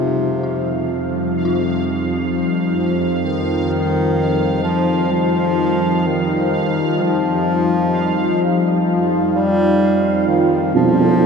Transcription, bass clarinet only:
Already playing: C3
3.24 D#3
4.63 F3
5.12 F3
6.07 D#3
7.01 F3
9.34 G3
10.27 D#3
10.76 F3

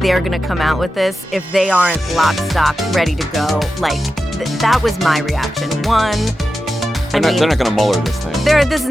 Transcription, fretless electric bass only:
Already playing: C2
1.95 G1
2.23 G2
2.38 G2
2.51 G1
2.79 G2
3.06 G1
3.34 G2
3.49 G2
3.62 C2
3.90 C#2
4.18 D2
4.45 D3
4.60 D3
4.73 D2
5.01 D3
5.29 D2
5.56 D3
5.71 D3
5.84 G#1
6.12 A1
6.40 A#1
6.68 A#2
6.82 A#2
6.96 A#1
7.23 A#2
7.51 A#1
7.78 A#2
7.93 A#2
8.06 B1
8.34 C2

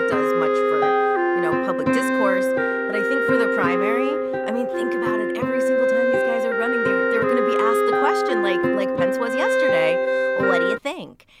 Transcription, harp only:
Already playing: C4 G4
0.12 C4
0.82 G5
1.52 C4
1.86 C4
2.57 G4
3.28 C4
3.63 C4
4.33 G4
5.06 C4
5.42 C4
6.13 G4
6.85 C4
7.21 C4
7.92 G5
8.63 C4
8.98 C4
9.69 G4
10.39 C4

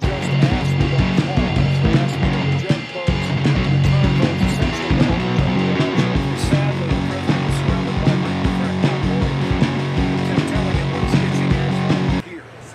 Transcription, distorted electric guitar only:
0.02 F#2 C#3 F#3
0.23 F#2 C#3
0.32 F#2 C#3
0.42 muted distorted electric guitar stroke
0.51 B2 F#3
0.61 F#2 C#3
0.79 F#2 C#3
0.99 F#2 C#3 F#3
1.18 F#2 C#3
1.37 B2 F#3
1.46 F#2 C#3
1.56 F#2 C#3
1.65 F#2 C#3
1.84 A2 E3
1.94 F#2 C#3
2.03 F#2 C#3
2.13 F#2 C#3
2.22 F#2 C#3 F#3
2.42 F#2 C#3
3.08 F#2 C#3 F#3
3.29 F#2 C#3
3.37 F#2 C#3
3.47 muted distorted electric guitar stroke
3.55 B2 F#3
3.65 F#2 C#3
3.84 F#2 C#3
4.03 F#2 C#3 F#3
4.23 F#2 C#3
4.41 B2 F#3
4.51 F#2 C#3
4.61 E2 B2
4.71 E3 B3 E4
4.90 F#2 C#3
4.99 E2 B2
5.08 A2 E3
5.17 B2 F#3 B3
5.37 F#2 C#3
5.47 B2 F#3
5.55 F#2 C#3 F#3
5.75 F#3 C#4 F#4
5.94 B2 F#3 B3
6.14 F#2 C#3 F#3
6.32 C#3 F#3
6.51 F#2 C#3 F#3
6.71 F#2 C#3 F#3
6.89 F#2 C#3 F#3
7.09 C#3 F#3
7.28 F#2 C#3 F#3
7.48 C#3 F#3
7.66 F#2 C#3 F#3
7.85 C#3 F#3
8.05 F#2 C#3 F#3
8.23 F#2 C#3 F#3
8.44 F#2 C#3 F#3
8.64 C#3 F#3
8.83 F#2 C#3 F#3
9.02 C#3 F#3
9.22 F#2 C#3 F#3
9.40 C#3 F#3
9.59 F#2 C#3 F#3
9.77 F#2 C#3 F#3
9.96 F#2 C#3 F#3
10.14 C#3 F#3
10.33 F#2 C#3 F#3
10.53 C#3 F#3
10.71 F#2 C#3 F#3
10.91 C#3 F#3
11.11 F#2 C#3 F#3
11.32 F#2 C#3 F#3
11.50 F#2 C#3 F#3
11.69 C#3 F#3
11.90 F#2 C#3 F#3
12.09 C#3 F#3

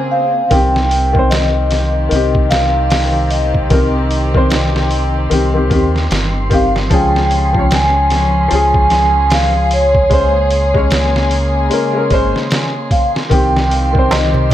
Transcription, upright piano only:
0.50 D#3 C4 G4
1.13 D#3 C4
1.19 C5
2.09 D#3 C4
2.15 G4
3.70 D#3 C4 A#4
4.34 D#3 C4 C5
5.30 D#3 C4 G4
5.54 D#3 C4 G4
5.70 D#3 C4 G4
6.50 D#3 C4 G4
6.90 F3 C#4 G#4
7.53 F3 C#4
7.59 C#5
8.48 F3 C#4
8.54 G#4
10.10 G#3 C#4 C5
10.74 G#3 C#4 C#5
11.70 G#3 C#4 A#4
11.93 G#3 C#4 A#4
12.10 G#3 C#4 C5
13.29 D#3 C4 G4
13.93 D#3 C4
13.99 C5

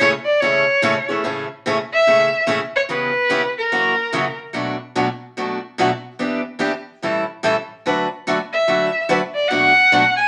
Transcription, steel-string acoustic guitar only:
0.00 A2 C#3 E3 A3 C#4 G#4
0.42 A2 C#3 E3 A3 C#4 G#4
0.82 A2 C#3 E3 A3 C#4 G#4
1.09 E3 A3 C#4 G#4
1.24 A2 C#3 E3 A3 C#4 G#4
1.66 A2 C#3 E3 A3 C#4 G#4
2.07 A2 C#3 E3 A3 C#4 G#4
2.46 A2 C#3 E3 A3 C#4 G#4
2.89 C#3 E3 B3 C#4 G4
3.29 C#3 E3 B3 C#4 G4
3.72 F#2 C#3 E3 A#3 C#4 F#4
4.13 F#2 C#3 E3 A#3 C#4 F#4
4.53 B2 F#3 A3 D4 F#4
4.95 B2 F#3 A3 D4 F#4
5.37 B2 F#3 A3 D4 F#4
5.78 B2 F#3 A3 D4 F#4
6.19 E3 B3 D4 G4
6.59 E3 B3 D4 G4
7.03 A2 E3 G3 C#4 E4 A4
7.43 A2 E3 G3 C#4 E4 A4
7.86 D3 F#3 A3 D4 F#4 B4
8.27 D3 F#3 A3 D4 F#4 B4
8.68 D3 F#3 A3 D4 F#4 B4
9.09 D3 F#3 A3 D4 F#4 B4
9.50 B2 F#3 A3 D4 F#4
9.92 B2 F#3 A3 D4 F#4

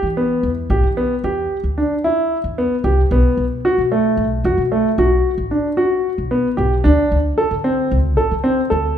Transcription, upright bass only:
0.03 E3
0.43 E2
0.70 B1
0.83 E3
1.24 E2
1.64 D2
2.44 E2
2.84 C2
3.11 B1
3.37 B1
3.78 B2
4.17 B1
4.44 F#2
4.58 B2
4.98 B1
5.38 A1
6.18 B1
6.58 B1
6.85 D2
7.11 D2
7.51 D3
7.91 D2
8.18 A1
8.31 D3
8.71 D2

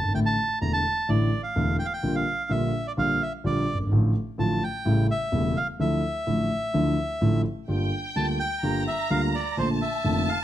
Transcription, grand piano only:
0.02 G1
0.08 G#1
0.14 A1 A2 D3 E3 A3 E4
0.61 E1 E2 D3 E3 A3 E4
1.09 A1 A2 D3 E3 A3 E4
1.55 E1 E2 D3 E3 A3 E4
2.03 A#1 A#2 D3 G3 A#3 F4
2.49 A#1 A#2 D3 G3 A#3 F4
2.97 A#1 A#2 D3 G3 A#3 F4
3.44 A#1 A#2 D3 G3 A#3 F4
3.74 F#1
3.80 G1
3.86 G#1
3.92 A1 A2 D3 F3 A3 F4
4.38 A1 A2 D3 F3 A3 F4
4.85 A1 A2 C#3 G3 A3 E4
5.32 E1 E2 C#3 G3 A3 E4
5.79 D2 D3 F3 A3 E4
6.27 A1 A2 D3 F3 A3 E4
6.74 D2 D3 F3 A3 E4
7.21 A1 A2 D3 F3 A3 E4
7.68 G1 G2 D3 G3 A#3 F4
8.16 D2 D3 G3 A#3 F4
8.63 G1 G2 D3 G3 A#3 F4
9.10 D2 D3 G3 A#3 F4
9.57 A#1 A#2 D3 A3 A#3 F4
10.04 F1 F2 D3 A3 A#3 F4

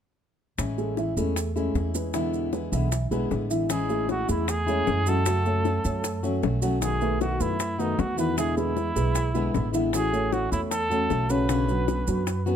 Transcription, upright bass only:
0.58 A1
1.17 E2
1.75 E2
2.72 B1
3.11 B1
3.31 A1
4.29 E2
4.87 F#2
5.85 F#2
6.43 B1
7.40 F#2
7.98 E2
8.96 B1
9.55 A1
10.52 E2
11.11 B1
12.08 F#2

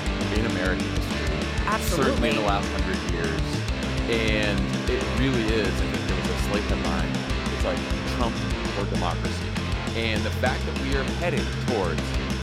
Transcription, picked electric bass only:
0.06 G1
0.23 G1
0.36 G1
0.66 D2
0.82 G1
0.97 G1
1.14 D2
1.27 D2
1.44 D2
1.58 D2
1.75 D2
1.88 D2
2.05 D2
2.18 D3
2.48 D2
2.64 D2
2.79 D2
3.09 A1
3.24 D2
3.39 D2
3.54 A2
3.69 C2
3.84 C2
3.98 C2
4.14 C2
4.29 C2
4.44 C2
4.58 C3
4.88 C2
5.05 C2
5.19 C2
5.49 G1
5.64 C2
5.79 C2
5.95 G2
6.09 C2
6.25 C2
6.39 C2
6.55 C2
6.70 C2
6.85 C2
6.99 C3
7.29 C2
7.45 C2
7.61 C2
7.91 G1
8.06 C2
8.21 C2
8.36 A1
8.51 A#1
8.66 A#1
8.80 A#1
8.96 A#1
9.11 A#1
9.26 F2
9.42 G1
9.56 F1
9.72 F1
9.89 F1
10.03 F1
10.17 F1
10.32 F1
10.47 C2
10.62 D2
10.79 C2
10.93 C2
11.09 C2
11.24 C2
11.38 C2
11.52 C2
11.67 G2
11.82 C2
11.99 C2
12.15 C2
12.30 C2

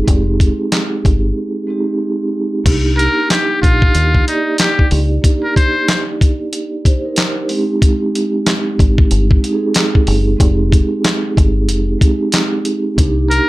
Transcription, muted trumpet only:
2.97 A#4
3.31 G4
3.62 F4
4.28 D#4
4.59 G4
5.43 A#4
5.56 C5
13.29 A#4

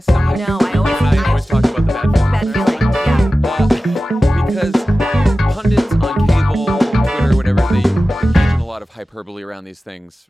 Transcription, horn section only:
0.85 B3 D4 G#4 D5
2.93 B3 D4 A4 D5
5.00 B3 D4 G#4 D5
7.06 B3 D4 A4 D5
8.35 G#3 C#4 F#4 C#5

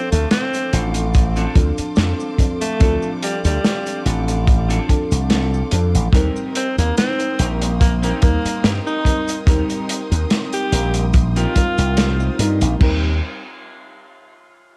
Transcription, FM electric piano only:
Already playing: F3 C4 D4 A4
1.55 F3 C4 D4 A4
2.39 F3 C4 D4 A4
2.79 F3 C4 D4 A4
4.89 F3 C4 D4 A4
5.72 F3 C4 D4 A4
6.12 G3 C4 D#4 A#4
8.22 G3 C4 D#4 A#4
9.05 G3 C4 D#4 A#4
9.46 G3 C4 D#4 A#4
11.55 G3 C4 D#4 A#4
12.38 G3 C4 D#4 A#4
12.78 G3 C4 D#4
12.83 A#4

